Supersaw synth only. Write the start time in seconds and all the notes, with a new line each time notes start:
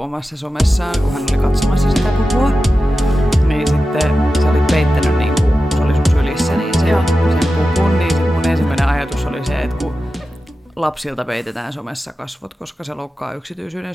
0.60 C#3 A3 F#4 G#4
3.33 D3 F#4 A4
6.05 E3 B3 A4 B4
8.78 D3 F#4